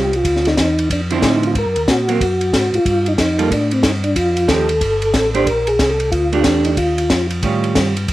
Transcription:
0.00 0.24 C2 medium
0.00 0.17 G4 medium
0.13 0.48 F4 loud
0.13 ride soft
0.25 0.56 D2 medium
0.25 kick soft
0.25 ride medium
0.36 snare soft
0.45 0.59 D#4 medium
0.45 snare soft
0.45 ride soft
0.57 0.89 E2 medium
0.57 0.89 D#4 medium
0.57 kick soft
0.57 snare medium
0.57 hi-hat pedal medium
0.57 ride medium
0.79 ride soft
0.90 1.21 F2 medium
0.90 1.01 D4 medium
0.90 kick soft
0.90 ride medium
1.10 1.53 D3 medium
1.10 1.53 F3 medium
1.10 1.53 C4 medium
1.10 1.23 C4 medium
1.10 1.53 E4 medium
1.10 ride soft
1.22 1.54 A2 medium
1.22 1.45 D#4 medium
1.22 kick soft
1.22 snare medium
1.22 hi-hat pedal medium
1.22 ride medium
1.43 1.52 F4 medium
1.43 ride soft
1.55 1.65 G#2 medium
1.55 1.90 A#4 medium
1.55 kick soft
1.55 ride medium
1.66 1.77 F#2 medium
1.76 1.87 D#2 medium
1.76 ride soft
1.87 2.19 A#2 medium
1.87 2.77 F#4 medium
1.87 kick soft
1.87 snare medium
1.87 hi-hat pedal medium
1.87 ride medium
2.08 2.19 F#3 medium
2.08 2.20 A#3 medium
2.08 2.20 C4 medium
2.08 ride soft
2.21 2.52 F#2 medium
2.21 kick soft
2.21 ride medium
2.41 ride soft
2.53 2.72 G#2 medium
2.53 kick soft
2.53 snare medium
2.53 hi-hat pedal medium
2.53 ride medium
2.73 2.79 G#2 soft
2.73 3.08 F4 loud
2.73 ride soft
2.85 3.17 G2 medium
2.85 kick soft
2.85 ride medium
3.06 3.13 D#4 medium
3.06 ride soft
3.18 3.50 F2 medium
3.18 3.50 D#4 loud
3.18 kick soft
3.18 snare medium
3.18 hi-hat pedal medium
3.18 ride medium
3.38 3.50 G3 medium
3.38 3.50 A#3 medium
3.38 3.50 F4 medium
3.38 3.50 A4 medium
3.38 ride soft
3.50 3.82 A2 medium
3.50 3.73 D4 medium
3.50 kick soft
3.50 ride medium
3.71 3.84 C4 medium
3.71 ride soft
3.82 4.15 G2 medium
3.82 3.92 D#4 medium
3.82 kick soft
3.82 snare medium
3.82 hi-hat pedal medium
3.82 ride medium
4.04 4.16 D4 medium
4.04 ride soft
4.16 4.48 F2 medium
4.16 4.50 F4 medium
4.16 kick soft
4.16 ride medium
4.37 ride medium
4.48 4.80 D#2 medium
4.48 4.67 F3 medium
4.48 4.67 A3 medium
4.48 4.67 D#4 medium
4.48 4.68 G4 medium
4.48 5.30 A4 loud
4.48 kick soft
4.48 snare medium
4.48 hi-hat pedal medium
4.48 ride medium
4.69 ride soft
4.81 5.13 G1 medium
4.81 kick soft
4.81 ride medium
5.02 ride soft
5.14 5.46 A1 medium
5.14 kick soft
5.14 snare medium
5.14 hi-hat pedal medium
5.14 ride medium
5.34 5.45 A3 medium
5.34 5.46 D4 medium
5.34 5.46 G4 medium
5.34 5.47 C5 medium
5.34 ride soft
5.46 5.78 A#1 medium
5.46 5.69 A#4 loud
5.46 kick soft
5.46 ride medium
5.67 5.91 G#4 loud
5.67 ride soft
5.79 6.11 C2 medium
5.79 kick soft
5.79 snare medium
5.79 hi-hat pedal soft
5.79 ride medium
5.90 6.10 A4 loud
6.00 ride soft
6.12 6.44 D2 medium
6.12 6.42 F4 medium
6.12 kick soft
6.12 ride medium
6.32 6.75 A3 medium
6.32 6.75 D4 medium
6.32 6.76 G4 medium
6.32 ride soft
6.44 6.76 E2 medium
6.44 6.65 D4 medium
6.44 kick soft
6.44 snare medium
6.44 hi-hat pedal medium
6.44 ride medium
6.65 6.71 D#4 medium
6.65 ride soft
6.77 7.09 D#2 medium
6.77 7.27 F4 medium
6.77 kick soft
6.77 ride medium
6.98 ride medium
7.10 7.42 F2 medium
7.10 kick soft
7.10 snare medium
7.10 hi-hat pedal soft
7.10 ride medium
7.30 ride soft
7.43 7.75 A2 medium
7.43 7.92 D#3 soft
7.43 7.92 G3 soft
7.43 7.93 C#4 soft
7.43 7.93 F4 soft
7.43 kick soft
7.43 ride medium
7.64 ride soft
7.75 8.07 G2 medium
7.75 kick soft
7.75 snare medium
7.75 hi-hat pedal medium
7.75 ride medium
7.97 ride soft
8.08 8.12 F2 medium
8.08 kick soft
8.08 ride medium

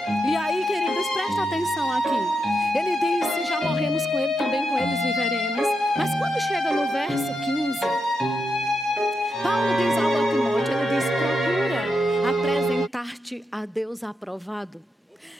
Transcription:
0.07 1.05 G#2 soft
0.07 0.88 G#5 soft
0.86 1.16 C4 soft
0.86 1.17 G#4 soft
0.86 1.25 C6 medium
1.25 2.23 G2 soft
1.25 2.44 A#5 medium
2.04 2.34 D#4 soft
2.04 2.34 C#5 soft
2.43 3.40 G#2 soft
2.43 3.23 G#5 medium
3.21 3.52 D#4 soft
3.21 3.51 C5 soft
3.21 3.63 F5 medium
3.61 4.57 D#2 soft
3.61 4.40 D#5 soft
4.38 4.69 D#4 soft
4.38 4.69 C5 soft
4.38 4.79 G#5 medium
4.77 5.74 F2 medium
4.77 5.56 F5 medium
5.57 5.86 G#4 soft
5.57 5.85 C#5 soft
5.57 5.96 G#5 medium
5.95 6.87 D#2 soft
5.95 7.07 G5 medium
6.70 6.98 G4 soft
6.70 6.98 C5 soft
7.08 7.99 C#3 medium
7.08 7.83 F5 medium
7.82 8.10 A#4 soft
7.82 8.10 C#5 soft
7.82 8.21 A#5 medium
8.20 9.13 C3 medium
8.20 9.35 G#5 medium
8.97 9.25 G#4 soft
8.97 9.26 D#5 soft
9.36 10.61 A#2 soft
9.36 9.93 G4 soft
9.36 10.55 C#5 soft
9.36 10.60 A#5 medium
9.97 10.60 G#4 soft
10.58 11.89 C3 soft
10.58 11.89 A#4 soft
10.58 11.87 C#5 soft
10.58 11.02 G5 soft
11.01 11.46 F5 soft
11.45 11.91 E5 soft
11.89 12.88 F2 soft
11.89 12.88 G#4 soft
11.89 12.88 C5 soft
11.89 12.88 F5 soft

